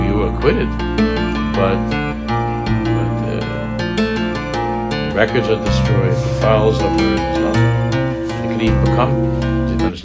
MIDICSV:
0, 0, Header, 1, 5, 480
1, 0, Start_track
1, 0, Key_signature, -2, "major"
1, 0, Tempo, 750000
1, 1710, Time_signature, 4, 2, 24, 8
1, 6338, End_track
2, 0, Start_track
2, 0, Title_t, "Synth texture"
2, 0, Program_c, 0, 99
2, 0, Note_on_c, 0, 74, 77
2, 0, Note_on_c, 0, 86, 76
2, 6338, Note_off_c, 0, 74, 0
2, 6338, Note_off_c, 0, 86, 0
2, 6338, End_track
3, 0, Start_track
3, 0, Title_t, "Ambient pad"
3, 0, Program_c, 1, 92
3, 0, Note_on_c, 1, 57, 73
3, 0, Note_on_c, 1, 62, 68
3, 0, Note_on_c, 1, 72, 81
3, 3605, Note_off_c, 1, 57, 0
3, 3606, Note_off_c, 1, 62, 0
3, 3629, Note_on_c, 1, 64, 63
3, 3630, Note_on_c, 1, 58, 75
3, 6338, Note_off_c, 1, 58, 0
3, 6338, Note_off_c, 1, 64, 0
3, 6338, Note_off_c, 1, 72, 0
3, 6338, End_track
4, 0, Start_track
4, 0, Title_t, "Steel-string acoustic guitar"
4, 0, Program_c, 2, 25
4, 0, Note_on_c, 2, 46, 65
4, 256, Note_off_c, 2, 46, 0
4, 266, Note_on_c, 2, 50, 61
4, 496, Note_off_c, 2, 50, 0
4, 507, Note_on_c, 2, 53, 64
4, 617, Note_off_c, 2, 53, 0
4, 627, Note_on_c, 2, 57, 85
4, 737, Note_off_c, 2, 57, 0
4, 744, Note_on_c, 2, 53, 68
4, 855, Note_off_c, 2, 53, 0
4, 863, Note_on_c, 2, 50, 65
4, 975, Note_off_c, 2, 50, 0
4, 986, Note_on_c, 2, 46, 86
4, 1216, Note_off_c, 2, 46, 0
4, 1224, Note_on_c, 2, 50, 65
4, 1341, Note_off_c, 2, 50, 0
4, 1462, Note_on_c, 2, 46, 64
4, 1694, Note_off_c, 2, 46, 0
4, 1705, Note_on_c, 2, 45, 66
4, 1815, Note_off_c, 2, 45, 0
4, 1825, Note_on_c, 2, 46, 66
4, 2176, Note_off_c, 2, 46, 0
4, 2183, Note_on_c, 2, 50, 61
4, 2415, Note_off_c, 2, 50, 0
4, 2426, Note_on_c, 2, 53, 63
4, 2536, Note_off_c, 2, 53, 0
4, 2544, Note_on_c, 2, 57, 78
4, 2655, Note_off_c, 2, 57, 0
4, 2663, Note_on_c, 2, 53, 66
4, 2775, Note_off_c, 2, 53, 0
4, 2783, Note_on_c, 2, 50, 63
4, 2895, Note_off_c, 2, 50, 0
4, 2903, Note_on_c, 2, 46, 75
4, 3135, Note_off_c, 2, 46, 0
4, 3142, Note_on_c, 2, 50, 62
4, 3260, Note_off_c, 2, 50, 0
4, 3380, Note_on_c, 2, 46, 64
4, 3613, Note_off_c, 2, 46, 0
4, 3623, Note_on_c, 2, 43, 66
4, 3734, Note_off_c, 2, 43, 0
4, 3744, Note_on_c, 2, 46, 59
4, 4095, Note_off_c, 2, 46, 0
4, 4105, Note_on_c, 2, 48, 67
4, 4335, Note_off_c, 2, 48, 0
4, 4347, Note_on_c, 2, 52, 65
4, 4457, Note_off_c, 2, 52, 0
4, 4468, Note_on_c, 2, 55, 82
4, 4577, Note_off_c, 2, 55, 0
4, 4589, Note_on_c, 2, 52, 66
4, 4698, Note_off_c, 2, 52, 0
4, 4706, Note_on_c, 2, 48, 65
4, 4816, Note_off_c, 2, 48, 0
4, 4826, Note_on_c, 2, 46, 86
4, 5056, Note_off_c, 2, 46, 0
4, 5069, Note_on_c, 2, 48, 66
4, 5184, Note_off_c, 2, 48, 0
4, 5308, Note_on_c, 2, 46, 59
4, 5537, Note_off_c, 2, 46, 0
4, 5548, Note_on_c, 2, 43, 64
4, 5657, Note_off_c, 2, 43, 0
4, 5668, Note_on_c, 2, 46, 59
4, 6017, Note_off_c, 2, 46, 0
4, 6027, Note_on_c, 2, 48, 65
4, 6256, Note_off_c, 2, 48, 0
4, 6267, Note_on_c, 2, 52, 68
4, 6338, Note_off_c, 2, 52, 0
4, 6338, End_track
5, 0, Start_track
5, 0, Title_t, "Upright bass"
5, 0, Program_c, 3, 32
5, 0, Note_on_c, 3, 34, 76
5, 1685, Note_off_c, 3, 34, 0
5, 1708, Note_on_c, 3, 34, 70
5, 3605, Note_off_c, 3, 34, 0
5, 3628, Note_on_c, 3, 36, 71
5, 5525, Note_off_c, 3, 36, 0
5, 5547, Note_on_c, 3, 36, 73
5, 6338, Note_off_c, 3, 36, 0
5, 6338, End_track
0, 0, End_of_file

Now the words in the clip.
you acquitted, but but uh, the records are destroyed, the files are burned. There's nothing, and it could even become zidanis